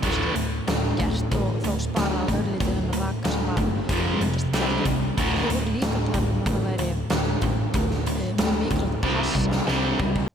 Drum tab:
HH |x-x-x-x-x-x-x-x-|x-x-x-x-x-x-x-x-|x-x-x-x-x-x-x-x-|x-x-x-x---------|
SD |----o-------o---|----o-------o---|-o--o-------o---|-o--o------oo---|
BD |o-----o-o-----o-|o-----o-o-----o-|o-----o-o-----o-|o-----o-o-o---oo|